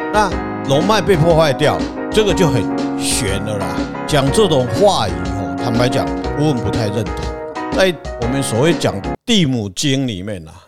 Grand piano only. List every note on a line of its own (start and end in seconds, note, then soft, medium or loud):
0.00 0.28 F#1 medium
0.00 0.28 F#2 medium
0.00 0.25 B3 medium
0.00 0.25 D#4 medium
0.00 0.25 F#4 medium
0.00 0.25 A#4 medium
0.31 2.25 G#1 medium
0.31 2.25 G#2 medium
0.31 0.66 C4 medium
0.31 0.66 D#4 medium
0.31 0.66 F#4 medium
0.31 0.66 G#4 loud
0.72 1.01 C4 medium
0.72 1.01 D#4 medium
0.72 1.01 F#4 medium
0.72 1.01 G#4 medium
1.13 1.17 A#3 medium
1.13 1.46 D#4 medium
1.13 1.46 F#4 medium
1.13 1.47 G#4 medium
1.19 1.49 C4 medium
1.62 1.83 C4 medium
1.62 1.83 D#4 medium
1.62 1.84 F#4 medium
1.62 1.84 A#4 medium
1.96 2.23 C4 medium
1.96 2.23 D#4 medium
1.96 2.23 F#4 medium
1.96 2.23 A#4 medium
2.29 3.24 C#2 medium
2.29 3.24 C#3 medium
2.29 2.63 A#3 medium
2.29 2.64 C#4 medium
2.29 2.64 F#4 medium
2.29 2.64 A#4 medium
2.69 2.98 A#3 medium
2.69 2.98 C#4 medium
2.69 2.99 F#4 medium
2.69 2.99 G#4 medium
3.10 3.27 A#3 medium
3.10 3.28 C#4 medium
3.10 3.28 F#4 medium
3.10 3.28 G#4 medium
3.28 4.23 C#2 medium
3.28 4.23 C#3 medium
3.60 3.81 C#4 medium
3.60 3.81 F4 medium
3.60 3.81 G#4 medium
3.60 3.81 B4 medium
3.93 4.20 C#4 medium
3.93 4.20 F4 medium
3.93 4.21 G#4 medium
3.93 4.21 B4 medium
4.26 6.20 F#1 medium
4.26 6.20 F#2 medium
4.26 4.61 C#4 medium
4.26 4.61 F4 medium
4.26 4.61 F#4 medium
4.26 4.61 A#4 medium
4.67 4.96 C#4 medium
4.67 4.96 F4 medium
4.67 4.96 F#4 medium
4.67 4.96 C#5 medium
5.07 5.41 C#4 medium
5.07 5.41 F4 medium
5.07 5.41 F#4 medium
5.07 5.41 G#4 medium
5.57 5.78 C#4 medium
5.57 5.79 F4 medium
5.57 5.79 F#4 medium
5.57 5.79 G#4 medium
5.90 6.17 C#4 medium
5.90 6.17 F4 medium
5.90 6.18 F#4 medium
5.90 6.18 G#4 medium
6.23 8.18 B1 medium
6.23 8.18 B2 medium
6.23 6.58 B3 medium
6.23 6.58 D#4 medium
6.23 6.58 F#4 medium
6.23 6.59 A#4 medium
6.64 6.93 B3 medium
6.64 6.93 D#4 medium
6.64 6.94 F#4 medium
6.64 6.94 A#4 medium
7.05 7.38 B3 medium
7.05 7.39 D#4 medium
7.05 7.39 F#4 medium
7.05 7.39 G#4 medium
7.55 7.76 B3 medium
7.55 7.76 D#4 medium
7.55 7.73 F#4 medium
7.55 7.73 B4 loud
7.72 8.03 F4 medium
7.72 8.03 C#5 medium
8.05 8.52 F#4 medium
8.05 8.52 D#5 medium
8.22 9.15 C#2 medium
8.22 9.15 C#3 medium
8.22 8.56 B3 medium
8.22 8.56 C#4 medium
8.22 8.57 F4 medium
8.22 8.57 G#4 medium
8.62 8.91 B3 medium
8.62 8.91 C#4 medium
8.62 8.91 F4 medium
8.62 8.92 A#4 medium
9.03 9.15 B3 medium
9.03 9.15 C#4 medium
9.03 9.15 F4 medium
9.03 9.15 G#4 medium